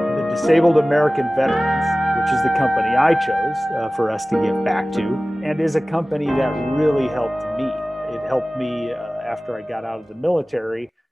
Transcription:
Already playing: grand piano A#1 A#2 G#3 C#4 F4 A#4, pedal steel guitar G#4, flugelhorn D#5
0.42 grand piano G#3 C#4 F4 A#4, flugelhorn F5
0.98 flugelhorn G5
1.45 grand piano D#2 D#3 G3 A#3 D#4 A#4, pedal steel guitar A#4
4.32 grand piano G3 A#3 D#4 A#4
4.95 grand piano G3 A#3 D#4 A#4
6.26 grand piano G#1 C4 G4, pedal steel guitar C5, flugelhorn D#5
6.30 grand piano D#4 G#4

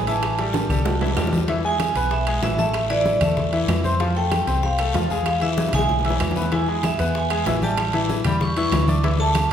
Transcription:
Already playing: fingered electric bass A1
0.07 grand piano E3 E4 E5, vibraphone A5, high conga, high timbale, short guiro
0.23 high bongo, high conga, high timbale, claves
0.38 grand piano G3 G4 A4, high bongo, high conga, high timbale
0.54 high bongo, high conga, high timbale, short guiro
0.69 fingered electric bass C2, grand piano G3 G4 A4, high bongo, high conga, low conga, short guiro, claves
0.85 high bongo, high conga, low timbale, long guiro
1.01 grand piano E3 E4 E5, high conga, low timbale
1.06 high bongo
1.17 fingered electric bass E2, grand piano G3 G4 A4, low bongo, high conga, low timbale, short guiro, claves
1.27 low bongo
1.33 high conga, low timbale, short guiro
1.38 low bongo
1.48 grand piano E3 E4 E5, high bongo, high conga, high timbale, long guiro
1.64 grand piano G#3 G#4 G#5, vibraphone G#5, high bongo, high conga
1.79 high bongo, high conga, high timbale, low timbale, short guiro, claves
1.95 fingered electric bass B1, grand piano B3 B4 B5, high bongo, high timbale, short guiro
2.11 vibraphone E5, high bongo, high conga, long guiro
2.27 grand piano G#3 G#4 G#5, high conga, high timbale, claves
2.42 fingered electric bass A1, grand piano E3 E4 E5, vibraphone E5, high bongo, low bongo, high conga, high timbale, low timbale, short guiro
2.58 grand piano A3 A4 A5, vibraphone E5, high bongo, high conga, short guiro
2.74 high bongo, high conga, high timbale, long guiro, claves
2.90 grand piano E3 E4 E5, vibraphone D5, high bongo, high conga, high timbale
3.05 high bongo, high conga, low timbale, short guiro
3.21 fingered electric bass E2, grand piano A3 A4 A5, vibraphone E5, high bongo, low conga, high timbale, short guiro, claves
3.37 high bongo, high conga, low conga, long guiro
3.53 grand piano E3 E4 E5, high conga, high timbale
3.68 fingered electric bass F2, high bongo, low bongo, high conga, high timbale, low timbale, short guiro, claves
3.84 grand piano C4 C5 C6, high bongo, high conga, short guiro
4.00 grand piano F3 F4 F5, high bongo, high conga, high timbale, long guiro
4.16 grand piano A3 A4 A5, vibraphone G5, high bongo, high conga
4.31 high bongo, high conga, high timbale, low timbale, short guiro, claves
4.47 fingered electric bass C2, grand piano C4 C5 C6, high bongo, high timbale, short guiro
4.63 vibraphone F5, high bongo, high conga, long guiro
4.79 grand piano A3 A4 A5, high conga, high timbale, claves
4.94 fingered electric bass E2, grand piano F3 F4 F5, vibraphone F5, high bongo, low bongo, high conga, high timbale, low timbale, short guiro
5.10 grand piano G#3 G#4 G#5, vibraphone F5, high bongo, high conga, short guiro
5.26 high bongo, high conga, high timbale, long guiro, claves
5.41 grand piano E3 E4 E5, vibraphone E5, high bongo, high conga, high timbale
5.57 high bongo, high conga, low timbale, short guiro
5.69 high bongo
5.73 fingered electric bass B1, grand piano G#3 G#4 G#5, vibraphone G#5, low conga, high timbale, short guiro, claves
5.79 high bongo
5.89 low bongo, high conga, low conga, long guiro
5.99 low bongo
6.05 grand piano E3 E4 E5, high conga, high timbale
6.10 low bongo
6.20 fingered electric bass E2, high conga, high timbale, low timbale, short guiro, claves
6.31 low bongo
6.36 grand piano B3 B4 B5, high conga, short guiro
6.42 low bongo
6.52 grand piano E3 E4 E5, vibraphone G#5, high bongo, high conga, high timbale, long guiro
6.68 grand piano G#3 G#4 G#5, high bongo, high conga
6.83 vibraphone E5, high bongo, high conga, high timbale, low timbale, short guiro, claves
6.99 fingered electric bass E2, grand piano B3 B4 B5, high bongo, high timbale, short guiro
7.15 vibraphone G#5, high bongo, long guiro
7.30 grand piano G#3 G#4 G#5, high conga, high timbale, claves
7.46 fingered electric bass A1, grand piano E3 E4 E5, high bongo, low bongo, high conga, high timbale, low timbale, short guiro
7.62 grand piano G3 G4 G5, vibraphone A5, high bongo, high conga, short guiro
7.77 high bongo, high conga, high timbale, long guiro, claves
7.93 grand piano E3 E4 E5, high bongo, high conga, high timbale
8.09 high bongo, high conga, low timbale, short guiro
8.24 fingered electric bass E2, grand piano G3 G4 G5, vibraphone B5, high bongo, low conga, high timbale, short guiro, claves
8.40 vibraphone C#6, high bongo, high conga, low conga, long guiro
8.57 grand piano E3 E4 E5, vibraphone C#6, high conga, high timbale
8.72 fingered electric bass D2, high bongo, low bongo, high conga, high timbale, low timbale, short guiro, claves
8.88 grand piano D4 D5 D6, high bongo, high conga, short guiro
9.03 grand piano E3 E4 E5, high bongo, high conga, high timbale, long guiro
9.19 grand piano A3 A4 A5, vibraphone A5, high bongo, high conga
9.35 high bongo, high conga, high timbale, low timbale, short guiro, claves

